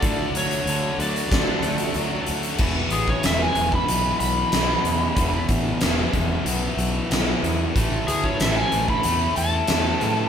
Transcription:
<<
  \new Staff \with { instrumentName = "Electric slide guitar" } { \time 4/4 \key e \mixolydian \tempo 4 = 93 d''8 cis''4 d''2 r8 | r8 gis'16 cis''16 e''16 gis''8 b''8. b''4.~ | b''8 r2. r8 | r8 gis'16 cis''16 e''16 gis''8 b''8. a''4. | }
  \new Staff \with { instrumentName = "Distorted electric guitar" } { \clef bass \time 4/4 \key e \mixolydian <d fis a d'>8 fis8 d8 fis8 d'8 a8 fis8 d8 | <e, b, e>2 <e, b, e>2 | <e, b, e>2 <e, b, e>2 | <a, e a>2 <a, e a>2 | }
  \new Staff \with { instrumentName = "Fingered electric bass" } { \clef bass \time 4/4 \key e \mixolydian d,8 d,8 d,8 d,8 d,8 d,8 d,8 d,8 | e,,8 a,,8 e,,8 e,,8 b,,8 b,,8 b,,8 e,8 | e,,8 a,,8 e,,8 e,,8 b,,8 b,,8 b,,8 e,8 | a,,8 d,8 a,,8 a,,8 e,8 e,8 e,8 a,8 | }
  \new DrumStaff \with { instrumentName = "Drums" } \drummode { \time 4/4 <hh bd>8 hh16 hh16 hh8 hh16 hh16 <hh bd sn>8 hh16 hh16 hh8 hh16 hh16 | <cymc bd>8 hh16 bd16 <hh sn>8 hh16 bd16 hh8 hh8 <hh sn>8 hh8 | <hh bd>8 <hh bd>8 <hh sn>8 <hh bd>8 hh8 hh8 <hh sn>8 hh8 | <hh bd>8 hh16 bd16 <hh sn>8 hh16 bd16 hh8 hh8 <hh sn>8 <hh sn>8 | }
>>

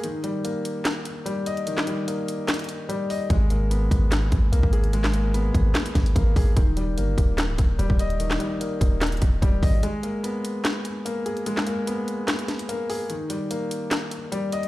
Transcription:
<<
  \new Staff \with { instrumentName = "Felt piano" } { \time 4/4 \key gis \minor \tempo 4 = 147 dis8 g8 ais2 g8 dis''8 | dis8 g8 ais2 g8 dis''8 | gis8 ais8 b2 ais8 gis'8 | gis8 ais8 b2 ais8 gis'8 |
dis8 g8 ais2 g8 dis''8 | dis8 g8 ais2 g8 dis''8 | gis8 ais8 b2 ais8 gis'8 | gis8 ais8 b2 ais8 gis'8 |
dis8 g8 ais2 g8 dis''8 | }
  \new Staff \with { instrumentName = "808-style bass" } { \clef bass \time 4/4 \key gis \minor r1 | r1 | gis,,4. gis,,4 gis,,8 b,,16 gis,,8.~ | gis,,4. gis,,8 r8 gis,,8 gis,,8 gis,,8 |
dis,,4 g,,8 dis,,8. cis,,16 dis,,8 dis,,16 dis,,8.~ | dis,,8 r4 dis,,4 dis,,8 dis,,8 gis,,8 | r1 | r1 |
r1 | }
  \new DrumStaff \with { instrumentName = "Drums" } \drummode { \time 4/4 hh8 hh8 hh8 hh8 <hc hh sn>8 hh8 hh8 hh16 hh16 | hh16 <hc sn>16 hh8 hh8 hh8 <hc hh sn>32 hh32 hh32 hh32 hh8 hh8 hho8 | <hh bd>8 hh8 hh8 <hh bd>8 <hc hh sn>8 <hh bd>8 hh16 bd16 hh16 hh16 | hh16 <hc sn>16 hh8 hh8 <hh bd>8 <hc hh sn>16 hh16 <hh bd sn>16 hh16 <hh bd>8 <hho bd>8 |
<hh bd>8 hh8 hh8 <hh bd>8 <hc hh sn>8 <hh bd>8 hh16 bd16 hh16 hh16 | hh16 <hc sn>16 hh8 hh8 <hh bd>8 <hc hh sn>32 hh32 hh32 hh32 <hh bd>8 <hh bd>8 <hho bd>8 | hh8 hh8 hh8 hh8 <hc hh sn>8 hh8 hh8 hh16 hh16 | hh16 <hc sn>16 hh8 hh8 hh8 <hc hh sn>16 hh16 <hh sn>16 hh16 hh8 hho8 |
hh8 hh8 hh8 hh8 <hc hh sn>8 hh8 hh8 hh16 hh16 | }
>>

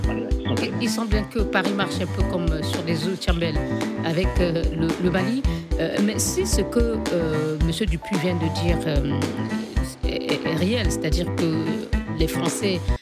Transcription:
<<
  \new Staff \with { instrumentName = "Tine electric piano" } { \time 4/4 \key a \minor \tempo 4 = 111 << { r1 | r1 | r1 | r2 r8. <e'' a''>16 <fis'' b''>8 <e'' a''>16 <d'' g''>16~ |
<d'' g''>16 r2. r8. | r1 | } \\ { <c' e' g' b'>4. r4 <b c' e' g' b'>4 r8 | <c' e' g' d''>4. r4 <c' e' g' d''>4 r8 | <d' e' g' b'>4. r4 <d' e' g' b'>4 r8 | <d' e' g' d''>4. r2 r8 |
<c' e' g' b'>4. r4 <c' e' g' b'>4 r8 | <c' e' g' b'>4. r4 <c' e' g' b'>4 r8 | } >> }
  \new Staff \with { instrumentName = "Cello" } { \clef bass \time 4/4 \key a \minor a,8. g,16 r16 a,16 a8 c8 r8. d16 fis,16 g,16 | a,8. g,16 r16 a,16 a8 r16 a,16 c16 a,16 a16 a,16 r16 b,16 | c,8. d,16 r16 c,16 c8 e,8 r8. g,16 c,16 d,16 | c,8. d,16 r16 c,16 c8 e,8 r8. g,16 fis,16 g,16 |
a,8. g,16 r16 a,16 a8 c8 r8. d16 fis,16 g,16 | a,8. g,16 r16 a,16 a8 a16 a,16 r16 c16 r16 a,16 g,16 b,16 | }
  \new DrumStaff \with { instrumentName = "Drums" } \drummode { \time 4/4 <hh bd>8 <hh bd>8 <hc hh sn>8 hho8 <hh bd>8 <hh bd>8 <hc hh sn>8 hho8 | <hh bd>8 <hh bd>8 <hc hh sn>8 hho16 hh16 <hh bd>8 <hh bd>8 <hc hh sn>8 hho16 bd16 | <hh bd>8 <hh bd>8 <hc hh sn>8 hho16 hh16 <hh bd>8 <hh bd>8 <hc hh sn>8 hho8 | <hh bd>8 <hh bd>8 <hc hh sn>8 hho16 hh16 <hh bd>8 <hh bd>8 <hc hh sn>8 hho8 |
<hh bd>8 <hh bd>8 <hc hh sn>8 hho8 <hh bd>8 <hh bd>8 <hc hh sn>8 hho8 | <hh bd>8 <hh bd>8 <hc hh sn>8 hho16 hh16 <hh bd>8 <hh bd>8 <hc hh sn>16 hh16 hho16 bd16 | }
>>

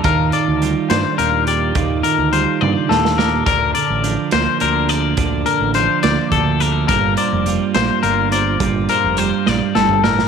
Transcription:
<<
  \new Staff \with { instrumentName = "Clean electric guitar" } { \time 6/8 \key g \minor \tempo 4. = 70 bes'8 d''4 c''8 bes'8 d''8~ | d''8 bes'8 c''8 d''8 a'8 bes'8 | bes'8 d''4 c''8 bes'8 d''8~ | d''8 bes'8 c''8 d''8 a'8 bes'8 |
bes'8 d''4 c''8 bes'8 d''8~ | d''8 bes'8 c''8 d''8 a'8 bes'8 | }
  \new Staff \with { instrumentName = "Clean electric guitar" } { \time 6/8 \key g \minor << { f'8 a'8 f'8 d'8 f'8 g'8 | f'8 a'8 f'8 d'8 f'8 g'8 | d'8 a'8 d'8 bes8 d'8 a'8 | d'8 a'8 d'8 bes8 d'8 a'8 |
<g bes f' a'>8 c''8 f'8 bes8 f'8 c''8 | f'8 c''8 f'2 | } \\ { ees4 g4 bes,4 | ees4 g4 bes,4 | d4 f4 d4 | d4 f4 d4 |
g,4 g4 d4 | g,4 g4 g,8 a,8 | } >> }
  \new Staff \with { instrumentName = "Fingered electric bass" } { \clef bass \time 6/8 \key g \minor ees,8 r16 d,8 r16 g,16 r16 ees,4 | ees,8 r16 d,8 r16 g,16 r16 ees,4 | d,8 r16 a,,8 r16 d,16 r16 d,4 | d,8 r16 a,,8 r16 d,16 r16 d,4 |
g,,8 r16 f,,8 r16 bes,,16 r16 g,,4 | g,,8 r16 f,,8 r16 bes,,16 r16 g,,4 | }
  \new DrumStaff \with { instrumentName = "Drums" } \drummode { \time 6/8 <hh bd>8 hh8 hh8 <hh sn>8 hh8 hh8 | <hh bd>8 hh8 hh8 tommh8 sn16 sn16 sn8 | <hh bd>8 hh8 hh8 <hh sn>8 hh8 hh8 | <hh bd>8 hh8 hh8 <hh sn>8 <hh bd>8 hh8 |
<hh bd>8 hh8 hh8 <hh sn>8 hh8 hh8 | <hh bd>8 hh8 hh8 sn8 sn16 toml16 sn16 sn16 | }
>>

